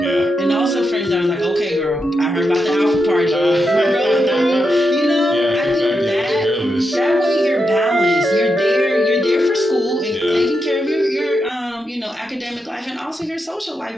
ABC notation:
X:1
M:7/8
L:1/16
Q:1/4=92
K:Flyd
V:1 name="Clarinet"
_d6 z8 | A6 c2 e d c2 B c | d12 z2 | [K:F] d4 e2 f2 ^c2 d2 d2 |
A4 A2 A6 z2 |]
V:2 name="Vibraphone"
F2 _D2 F2 F2 ^G2 _B2 D2 | F2 D2 F2 F2 G2 A2 C2 | F2 D2 F2 F2 G2 A2 C2 | [K:F] F2 G2 A2 F2 A2 G2 A2 |
F2 G2 A2 F2 A2 G2 A2 |]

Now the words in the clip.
Yeah. And also friends that was like, okay, girl, I heard about the alpha party. Uh, We're going through. You know, Yeah, I think back, that loose. that way you're balanced. You're there. You're there for school and Yeah. taking care of your your um you know academic life and also your social life